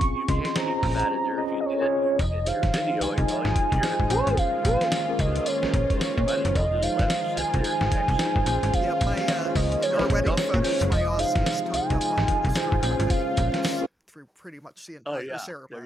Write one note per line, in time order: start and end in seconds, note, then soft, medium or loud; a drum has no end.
0.00 0.15 A#1 medium
0.00 0.22 C4 medium
0.00 0.21 C#4 medium
0.00 0.21 F4 medium
0.00 0.21 G#4 medium
0.00 0.31 C#6 loud
0.00 kick loud
0.00 closed hi-hat medium
0.28 0.41 C#2 medium
0.28 0.52 C#4 medium
0.28 0.52 F4 medium
0.28 0.52 G#4 medium
0.28 0.53 D#5 medium
0.28 0.58 C6 loud
0.28 kick loud
0.28 closed hi-hat medium
0.45 snare medium
0.45 closed hi-hat soft
0.55 0.79 C#4 medium
0.55 0.79 F4 medium
0.55 0.80 G#4 medium
0.55 0.80 C5 medium
0.55 1.59 A#5 loud
0.55 snare loud
0.55 closed hi-hat medium
0.83 1.04 A#1 loud
0.83 1.30 C#4 medium
0.83 1.31 F4 medium
0.83 1.31 G#4 medium
0.83 1.31 C5 medium
0.83 kick medium
0.83 open hi-hat medium
0.99 closed hi-hat soft
1.37 1.73 C#4 medium
1.37 1.73 F4 medium
1.37 1.73 G#4 medium
1.37 1.73 D#5 loud
1.60 1.67 D#5 medium
1.66 2.22 C#5 loud
1.81 2.14 C#4 loud
1.81 2.14 F4 loud
1.81 2.14 G#4 loud
1.81 2.14 C#5 loud
2.19 2.53 F1 loud
2.19 10.88 D#3 medium
2.19 4.08 F3 medium
2.19 8.43 G#3 medium
2.19 4.08 D#4 medium
2.19 4.08 F4 medium
2.19 2.49 D#5 loud
2.19 kick loud
2.19 closed hi-hat medium
2.19 tambourine medium
2.46 3.04 D#4 medium
2.46 3.04 F4 medium
2.46 3.04 G#4 medium
2.46 3.04 C5 medium
2.46 3.03 F5 loud
2.46 closed hi-hat medium
2.46 tambourine medium
2.63 2.71 G#1 medium
2.63 kick medium
2.63 snare medium
2.63 closed hi-hat soft
2.74 snare loud
2.74 closed hi-hat medium
2.74 tambourine medium
3.01 3.08 C2 medium
3.01 4.38 G#5 loud
3.01 closed hi-hat medium
3.01 tambourine medium
3.17 3.26 C2 medium
3.17 3.74 D#4 medium
3.17 3.74 F4 medium
3.17 3.74 G#4 medium
3.17 3.75 D#5 medium
3.17 kick medium
3.17 closed hi-hat soft
3.28 closed hi-hat medium
3.28 tambourine medium
3.45 3.53 G#1 loud
3.45 snare medium
3.56 kick loud
3.56 closed hi-hat medium
3.72 3.80 C2 loud
3.72 kick medium
3.72 closed hi-hat soft
3.82 4.10 D#4 loud
3.82 4.09 F4 medium
3.82 4.09 G#4 medium
3.82 4.10 C5 loud
3.82 snare loud
3.82 closed hi-hat medium
3.82 tambourine medium
4.00 4.08 G#1 loud
4.00 kick medium
4.10 4.23 A#1 loud
4.10 6.53 A#3 medium
4.10 4.90 C#4 loud
4.10 6.53 C#4 medium
4.10 6.53 F4 loud
4.10 4.90 F4 medium
4.10 4.91 G#4 medium
4.10 4.91 C5 loud
4.10 closed hi-hat medium
4.10 tambourine medium
4.27 4.35 G#1 loud
4.27 closed hi-hat medium
4.37 5.21 F5 loud
4.37 kick loud
4.37 closed hi-hat medium
4.37 tambourine medium
4.65 4.78 A#1 loud
4.65 kick loud
4.65 closed hi-hat medium
4.65 tambourine medium
4.81 snare medium
4.81 closed hi-hat medium
4.92 snare loud
4.92 closed hi-hat medium
4.92 tambourine medium
5.08 5.52 C#4 medium
5.08 5.52 F4 medium
5.08 5.52 G#4 medium
5.08 5.53 A#4 medium
5.19 5.40 C#2 loud
5.19 5.49 D#5 medium
5.19 kick loud
5.19 closed hi-hat medium
5.19 tambourine medium
5.36 closed hi-hat soft
5.46 5.74 C#5 medium
5.46 closed hi-hat medium
5.46 tambourine medium
5.63 5.67 A#1 medium
5.63 6.19 C#4 medium
5.63 6.19 F4 medium
5.63 6.20 G#4 medium
5.63 6.20 C5 medium
5.63 snare medium
5.74 5.86 A#1 loud
5.74 5.94 C#5 medium
5.74 kick loud
5.74 closed hi-hat medium
5.90 kick loud
5.90 closed hi-hat soft
5.97 6.03 C5 medium
6.01 6.57 C#5 medium
6.01 snare loud
6.01 closed hi-hat medium
6.01 tambourine loud
6.18 6.26 A#2 loud
6.18 kick medium
6.28 6.55 C#4 medium
6.28 6.55 F4 medium
6.28 6.56 G#4 medium
6.28 6.56 C5 medium
6.28 closed hi-hat medium
6.28 tambourine medium
6.45 6.53 F#1 loud
6.45 closed hi-hat medium
6.55 6.89 F1 loud
6.55 8.45 F3 medium
6.55 8.45 D#4 medium
6.55 10.88 F4 medium
6.55 6.84 D#5 loud
6.55 kick loud
6.55 closed hi-hat medium
6.55 tambourine medium
6.82 7.40 D#4 medium
6.82 7.40 F4 medium
6.82 7.41 G#4 medium
6.82 7.41 C5 medium
6.82 7.37 F5 loud
6.82 closed hi-hat medium
6.82 tambourine medium
6.99 7.08 G#1 medium
6.99 kick loud
6.99 snare medium
6.99 closed hi-hat soft
7.10 snare loud
7.10 closed hi-hat medium
7.10 tambourine loud
7.37 7.44 C2 soft
7.37 8.76 G#5 loud
7.37 closed hi-hat medium
7.37 tambourine medium
7.53 7.62 C2 medium
7.53 8.10 D#4 medium
7.53 8.10 F4 medium
7.53 8.11 G#4 medium
7.53 8.11 C5 medium
7.53 kick medium
7.53 closed hi-hat soft
7.64 closed hi-hat medium
7.64 tambourine medium
7.81 7.89 G#1 loud
7.81 snare medium
7.92 kick loud
7.92 closed hi-hat medium
8.08 8.17 C2 loud
8.08 kick loud
8.08 closed hi-hat soft
8.19 8.46 D#4 loud
8.19 8.45 F4 medium
8.19 8.46 G#4 medium
8.19 8.46 C5 loud
8.19 snare loud
8.19 closed hi-hat medium
8.19 tambourine loud
8.36 8.44 G#1 medium
8.36 kick medium
8.46 8.59 A#1 medium
8.46 12.79 G#3 medium
8.46 10.89 A#3 medium
8.46 9.26 C#4 medium
8.46 10.89 C#4 medium
8.46 9.27 F4 medium
8.46 9.27 G#4 medium
8.46 9.27 C5 loud
8.46 closed hi-hat medium
8.46 tambourine medium
8.63 8.71 G#1 loud
8.63 closed hi-hat medium
8.74 9.57 F5 loud
8.74 kick loud
8.74 closed hi-hat medium
8.74 tambourine medium
9.01 9.14 A#1 loud
9.01 kick loud
9.01 closed hi-hat medium
9.01 tambourine medium
9.17 snare medium
9.17 closed hi-hat soft
9.28 snare loud
9.28 closed hi-hat medium
9.28 tambourine loud
9.45 9.88 C#4 medium
9.45 9.89 F4 medium
9.45 9.89 G#4 medium
9.45 9.89 C5 medium
9.55 9.76 C#2 loud
9.55 9.82 D#5 medium
9.55 kick medium
9.55 open hi-hat medium
9.55 tambourine medium
9.72 closed hi-hat medium
9.82 10.08 C#5 medium
9.82 closed hi-hat medium
9.82 tambourine medium
9.99 10.04 A#1 soft
9.99 10.56 C#4 medium
9.99 10.56 F4 medium
9.99 10.56 G#4 medium
9.99 10.56 C5 medium
9.99 snare medium
10.10 10.23 A#1 loud
10.10 10.36 C#5 medium
10.10 kick loud
10.10 closed hi-hat medium
10.26 kick medium
10.26 closed hi-hat soft
10.37 10.88 C#5 medium
10.37 snare loud
10.37 closed hi-hat medium
10.37 tambourine loud
10.54 10.62 A#2 loud
10.54 kick medium
10.64 10.92 C#4 medium
10.64 10.92 F4 medium
10.64 10.92 G#4 medium
10.64 10.92 C5 medium
10.64 open hi-hat medium
10.64 tambourine medium
10.81 10.89 F#1 loud
10.81 closed hi-hat soft
10.92 11.25 F1 loud
10.92 12.81 C3 medium
10.92 12.81 F3 medium
10.92 12.81 D#4 medium
10.92 13.87 F4 medium
10.92 11.21 D#5 loud
10.92 kick loud
10.92 closed hi-hat medium
10.92 tambourine medium
11.18 11.76 D#4 medium
11.18 11.77 F4 medium
11.18 11.77 G#4 medium
11.18 11.77 C5 medium
11.18 11.74 F5 loud
11.18 closed hi-hat medium
11.18 tambourine medium
11.35 11.44 G#1 medium
11.35 kick loud
11.35 snare medium
11.35 closed hi-hat medium
11.46 snare loud
11.46 closed hi-hat medium
11.46 tambourine loud
11.74 11.80 C2 soft
11.74 13.12 G#5 loud
11.74 closed hi-hat medium
11.74 tambourine medium
11.90 11.99 C2 medium
11.90 12.47 D#4 medium
11.90 12.47 F4 medium
11.90 12.47 G#4 medium
11.90 12.47 D#5 medium
11.90 kick medium
11.90 closed hi-hat soft
12.01 closed hi-hat medium
12.01 tambourine medium
12.18 12.26 G#1 loud
12.18 snare medium
12.28 kick loud
12.28 closed hi-hat medium
12.45 12.53 C2 loud
12.45 kick loud
12.45 closed hi-hat soft
12.55 12.83 D#4 loud
12.55 12.82 F4 medium
12.55 12.82 G#4 loud
12.55 12.82 C5 loud
12.55 snare loud
12.55 closed hi-hat medium
12.55 tambourine medium
12.72 12.80 G#1 medium
12.72 kick medium
12.82 12.96 A#1 loud
12.82 13.87 C#3 medium
12.82 13.87 G#3 medium
12.82 13.87 A#3 medium
12.82 13.63 C#4 loud
12.82 13.87 C#4 medium
12.82 13.63 F4 medium
12.82 13.63 G#4 medium
12.82 13.63 C5 loud
12.82 closed hi-hat medium
12.82 tambourine medium
13.00 13.08 G#1 loud
13.00 closed hi-hat soft
13.10 13.87 F5 loud
13.10 kick loud
13.10 closed hi-hat medium
13.10 tambourine medium
13.37 13.50 A#1 loud
13.37 kick medium
13.37 closed hi-hat medium
13.37 tambourine medium
13.54 snare medium
13.54 closed hi-hat soft
13.65 snare loud
13.65 closed hi-hat medium
13.65 tambourine loud
13.81 13.87 C#4 medium
13.81 13.87 F4 medium
13.81 13.87 G#4 medium
13.81 13.87 A#4 medium